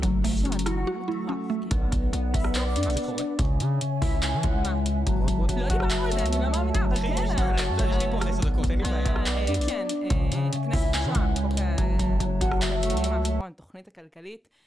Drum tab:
HH |x-----o-----x-x-x-x-----------------------------|x-----x-----x-----x-----x-----x-x-x-x-----x-----|x-----x-----x-----o-----x-----x-----x-----x-----|x-----x-----x-----x-----x-----x-x-x-x-----x-----|
CP |------------------------------------------------|------------------------x-----------------------|------------------------x-----------------------|------------------------x-----------------------|
SD |------------------r-----------------------------|---------------------r--------------------------|------------------------------------------------|---------------------r--------------------------|
BD |o-----o-----------------------------------------|o-----o-----------o-----------------------------|o-----------------o-----------o-----------------|o-----o-----------o-----------------------------|

HH |x-----x-----x-----x-----x-----x-----x-----x-----|x-----x-----x-----x-----x-----x-x-x-x-----x-----|x-----x-----x-----o-----x-----x-----x-----x-----|x-----x-----x-----x-----x-----x-x-x-x-----x-----|
CP |------------------------x-----------------------|------------------------x-----------------------|------------------------x-----------------------|------------------------x-----------------------|
SD |------------------------------------------r-----|---------------------r--------------------------|------------------------------------------------|---------------------r--------------------------|
BD |o-----------------o-----------o-----------------|o-----o-----------o-----------------------------|o-----------------o-----------o-----------------|o-----o-----------o-----------------------------|